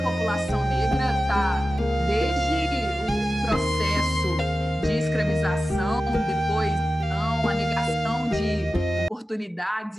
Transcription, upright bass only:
0, 0, Header, 1, 2, 480
1, 0, Start_track
1, 0, Tempo, 869565
1, 506, Time_signature, 6, 3, 24, 8
1, 5013, End_track
2, 0, Start_track
2, 0, Title_t, "Upright bass"
2, 0, Program_c, 0, 32
2, 0, Note_on_c, 0, 41, 107
2, 247, Note_off_c, 0, 41, 0
2, 271, Note_on_c, 0, 36, 88
2, 493, Note_off_c, 0, 36, 0
2, 511, Note_on_c, 0, 37, 109
2, 1682, Note_off_c, 0, 37, 0
2, 1704, Note_on_c, 0, 37, 94
2, 1928, Note_off_c, 0, 37, 0
2, 1944, Note_on_c, 0, 39, 110
2, 2643, Note_off_c, 0, 39, 0
2, 2668, Note_on_c, 0, 39, 88
2, 3126, Note_off_c, 0, 39, 0
2, 3149, Note_on_c, 0, 37, 81
2, 3374, Note_off_c, 0, 37, 0
2, 3392, Note_on_c, 0, 39, 98
2, 4570, Note_off_c, 0, 39, 0
2, 4593, Note_on_c, 0, 39, 87
2, 4817, Note_off_c, 0, 39, 0
2, 4830, Note_on_c, 0, 41, 104
2, 5013, Note_off_c, 0, 41, 0
2, 5013, End_track
0, 0, End_of_file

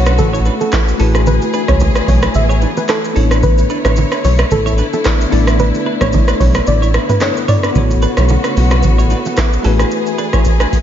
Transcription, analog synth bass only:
0, 0, Header, 1, 2, 480
1, 0, Start_track
1, 0, Tempo, 540541
1, 1126, Time_signature, 4, 2, 24, 8
1, 9614, End_track
2, 0, Start_track
2, 0, Title_t, "Analog synth bass"
2, 0, Program_c, 0, 38
2, 0, Note_on_c, 0, 35, 97
2, 168, Note_on_c, 0, 33, 103
2, 182, Note_off_c, 0, 35, 0
2, 438, Note_off_c, 0, 33, 0
2, 885, Note_on_c, 0, 33, 102
2, 1234, Note_off_c, 0, 33, 0
2, 1497, Note_on_c, 0, 37, 94
2, 1672, Note_off_c, 0, 37, 0
2, 1844, Note_on_c, 0, 35, 87
2, 2019, Note_off_c, 0, 35, 0
2, 2083, Note_on_c, 0, 33, 111
2, 2355, Note_off_c, 0, 33, 0
2, 2805, Note_on_c, 0, 33, 108
2, 3250, Note_off_c, 0, 33, 0
2, 3415, Note_on_c, 0, 33, 95
2, 3590, Note_off_c, 0, 33, 0
2, 3766, Note_on_c, 0, 35, 97
2, 3941, Note_off_c, 0, 35, 0
2, 4008, Note_on_c, 0, 33, 105
2, 4278, Note_off_c, 0, 33, 0
2, 4725, Note_on_c, 0, 33, 105
2, 5074, Note_off_c, 0, 33, 0
2, 5337, Note_on_c, 0, 33, 92
2, 5512, Note_off_c, 0, 33, 0
2, 5684, Note_on_c, 0, 35, 92
2, 5859, Note_off_c, 0, 35, 0
2, 5925, Note_on_c, 0, 33, 105
2, 6196, Note_off_c, 0, 33, 0
2, 6885, Note_on_c, 0, 33, 112
2, 7156, Note_off_c, 0, 33, 0
2, 7257, Note_on_c, 0, 35, 99
2, 7432, Note_off_c, 0, 35, 0
2, 7606, Note_on_c, 0, 35, 97
2, 7846, Note_on_c, 0, 33, 104
2, 7860, Note_off_c, 0, 35, 0
2, 8117, Note_off_c, 0, 33, 0
2, 8566, Note_on_c, 0, 33, 97
2, 8741, Note_off_c, 0, 33, 0
2, 9614, End_track
0, 0, End_of_file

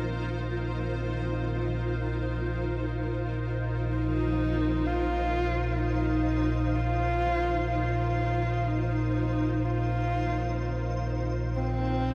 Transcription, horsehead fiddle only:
0, 0, Header, 1, 2, 480
1, 0, Start_track
1, 0, Tempo, 500000
1, 11654, End_track
2, 0, Start_track
2, 0, Title_t, "Horsehead fiddle"
2, 0, Program_c, 0, 110
2, 3767, Note_on_c, 0, 63, 100
2, 4668, Note_on_c, 0, 65, 103
2, 4683, Note_off_c, 0, 63, 0
2, 5577, Note_off_c, 0, 65, 0
2, 5583, Note_on_c, 0, 63, 100
2, 6482, Note_on_c, 0, 65, 101
2, 6497, Note_off_c, 0, 63, 0
2, 7393, Note_off_c, 0, 65, 0
2, 7399, Note_on_c, 0, 65, 91
2, 8322, Note_on_c, 0, 63, 90
2, 8336, Note_off_c, 0, 65, 0
2, 9257, Note_on_c, 0, 65, 89
2, 9272, Note_off_c, 0, 63, 0
2, 10625, Note_off_c, 0, 65, 0
2, 11087, Note_on_c, 0, 60, 106
2, 11654, Note_off_c, 0, 60, 0
2, 11654, End_track
0, 0, End_of_file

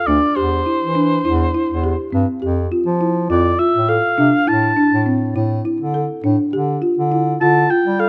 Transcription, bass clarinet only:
0, 0, Header, 1, 2, 480
1, 0, Start_track
1, 0, Key_signature, -1, "minor"
1, 0, Tempo, 587084
1, 296, Time_signature, 7, 3, 24, 8
1, 6606, End_track
2, 0, Start_track
2, 0, Title_t, "Bass clarinet"
2, 0, Program_c, 0, 71
2, 54, Note_on_c, 0, 38, 69
2, 161, Note_off_c, 0, 38, 0
2, 298, Note_on_c, 0, 40, 66
2, 509, Note_off_c, 0, 40, 0
2, 662, Note_on_c, 0, 52, 60
2, 977, Note_off_c, 0, 52, 0
2, 1020, Note_on_c, 0, 40, 84
2, 1230, Note_off_c, 0, 40, 0
2, 1381, Note_on_c, 0, 40, 64
2, 1591, Note_off_c, 0, 40, 0
2, 1740, Note_on_c, 0, 43, 70
2, 1845, Note_off_c, 0, 43, 0
2, 1981, Note_on_c, 0, 41, 70
2, 2191, Note_off_c, 0, 41, 0
2, 2340, Note_on_c, 0, 53, 67
2, 2657, Note_off_c, 0, 53, 0
2, 2697, Note_on_c, 0, 41, 75
2, 2909, Note_off_c, 0, 41, 0
2, 3058, Note_on_c, 0, 45, 61
2, 3269, Note_off_c, 0, 45, 0
2, 3419, Note_on_c, 0, 48, 65
2, 3524, Note_off_c, 0, 48, 0
2, 3661, Note_on_c, 0, 45, 63
2, 3871, Note_off_c, 0, 45, 0
2, 4023, Note_on_c, 0, 45, 67
2, 4338, Note_off_c, 0, 45, 0
2, 4379, Note_on_c, 0, 45, 76
2, 4590, Note_off_c, 0, 45, 0
2, 4743, Note_on_c, 0, 50, 68
2, 4952, Note_off_c, 0, 50, 0
2, 5102, Note_on_c, 0, 45, 70
2, 5206, Note_off_c, 0, 45, 0
2, 5339, Note_on_c, 0, 50, 69
2, 5550, Note_off_c, 0, 50, 0
2, 5702, Note_on_c, 0, 50, 68
2, 6017, Note_off_c, 0, 50, 0
2, 6060, Note_on_c, 0, 50, 79
2, 6271, Note_off_c, 0, 50, 0
2, 6422, Note_on_c, 0, 55, 58
2, 6606, Note_off_c, 0, 55, 0
2, 6606, End_track
0, 0, End_of_file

